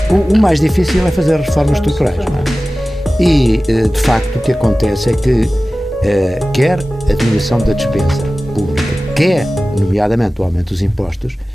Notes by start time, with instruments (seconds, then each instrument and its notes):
0.05 closed hi-hat
0.10 808-style bass C#2, grand piano G#4, closed hi-hat
0.30 grand piano A4, closed hi-hat
0.49 closed hi-hat
0.59 grand piano G#4
0.69 808-style bass C#2, closed hi-hat
0.79 grand piano A4
0.89 snare, clap, closed hi-hat
0.99 grand piano B4
1.08 closed hi-hat
1.18 grand piano C#5
1.28 grand piano D#5, closed hi-hat
1.48 808-style bass C#2, grand piano C#5, closed hi-hat
1.68 grand piano G#4, closed hi-hat
1.87 grand piano A4, closed hi-hat
2.07 closed hi-hat
2.17 grand piano G#4
2.27 808-style bass C#3, closed hi-hat
2.37 grand piano A4
2.46 snare, clap, closed hi-hat
2.57 grand piano B4
2.66 closed hi-hat
2.76 grand piano C#5
2.86 closed hi-hat
3.06 808-style bass C#2, grand piano D#5, open hi-hat
3.26 808-style bass G#1, grand piano G#4, closed hi-hat
3.45 grand piano A4, closed hi-hat
3.65 closed hi-hat
3.75 grand piano G#4
3.85 808-style bass G#1, closed hi-hat
3.95 grand piano A4
4.04 snare, clap, closed hi-hat
4.14 grand piano B4
4.24 closed hi-hat
4.34 grand piano C#5
4.44 grand piano D#5, closed hi-hat
4.64 808-style bass G#1, grand piano C#5, closed hi-hat
4.83 808-style bass G#2, grand piano G#4, closed hi-hat
5.03 grand piano A4, closed hi-hat
5.08 closed hi-hat
5.13 808-style bass G#1, closed hi-hat
5.18 closed hi-hat
5.22 closed hi-hat
5.33 grand piano G#4
5.43 808-style bass G#1, open hi-hat
5.53 grand piano A4
5.72 grand piano B4
5.92 grand piano C#5
6.22 grand piano D#5
6.41 synth keys C#3, grand piano G#4, closed hi-hat
6.61 grand piano A4, closed hi-hat
6.80 closed hi-hat
6.91 grand piano G#4
7.00 closed hi-hat
7.10 grand piano A4
7.20 synth keys C#3, snare, clap, closed hi-hat
7.30 grand piano B4
7.39 closed hi-hat
7.50 grand piano C#5
7.60 synth keys G#3, grand piano D#5, closed hi-hat
7.79 synth keys C#4, grand piano C#5, closed hi-hat
7.99 synth keys C#3, grand piano G#4, closed hi-hat
8.19 grand piano A4, closed hi-hat
8.38 closed hi-hat
8.49 grand piano G#4
8.58 closed hi-hat
8.68 grand piano A4
8.78 synth keys C#3, snare, clap, closed hi-hat
8.88 grand piano B4
8.97 closed hi-hat
9.08 grand piano C#5
9.18 synth keys G#3, closed hi-hat
9.37 synth keys C#4, grand piano D#5, open hi-hat
9.57 synth keys G#2, grand piano G#4, closed hi-hat
9.77 grand piano A4, closed hi-hat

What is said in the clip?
O, o, mais difícil é fazer reformas estruturais. É? E, uh, de facto, o que acontece é que, quer a diminuição da despesa pública, quer, nomeadamente, o aumento dos impostos,